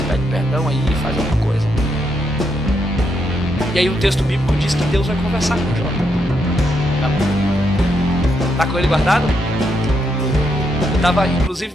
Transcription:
Already playing: D2
0.12 C2 C3, kick
0.57 open hi-hat
0.87 D1 D2, kick
1.17 snare, open hi-hat
1.31 A1 A2, kick
1.76 D1 D2, kick, open hi-hat
2.38 snare, open hi-hat
2.66 G1 G2, kick
2.97 F1 F2, kick, open hi-hat
3.57 A1 A2, snare, open hi-hat
4.04 C2 C3, kick
4.19 kick, open hi-hat
4.48 D1 D2, kick
4.79 snare, open hi-hat
4.94 C2 C3, kick
5.09 F1 F2
5.41 snare
5.56 snare
5.69 A1 A2, high tom
5.83 D1 D2, high tom
5.99 F1 F2, mid tom
6.14 mid tom
6.28 C2 C3, floor tom
6.42 F1 F2, floor tom
6.57 D1 D2, kick, crash
7.17 G1 G2, snare, open hi-hat
7.78 F1 F2, kick, open hi-hat
8.23 C2 C3, kick
8.39 snare, open hi-hat
8.82 D1 D2, kick
8.99 kick, open hi-hat
9.28 A1 A2, kick
9.59 snare, open hi-hat
9.87 C2 C3, kick
10.20 open hi-hat
10.32 D1 D2, kick
10.80 snare, open hi-hat
10.94 F1 F2, kick
11.40 D1 D2, kick, open hi-hat

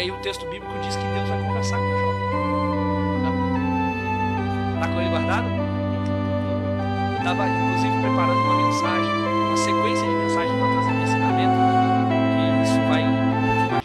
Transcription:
Already playing: G2 B4 G5
0.19 B4
0.64 G2 G4 B4 G5
1.49 B4 B5
2.32 F#2 D4 C5 C6
2.72 B4 B5
3.15 C4
3.55 A4 A5
3.97 G2 B3
4.37 G4 G5
4.77 E4 E5
5.57 B3 D4 D5
6.79 G4 G5
7.21 A2 C4 A4 A5
8.04 C4 C5 C6
8.44 D4
8.84 G#2 E4 D5 D6
9.26 C5 C6
10.07 B4 B5
10.48 A2 C4
10.88 A4 A5
11.30 F#4 F#5
12.10 C4 E4 E5
13.32 A4 A5
13.72 B2 F4 G4 G5

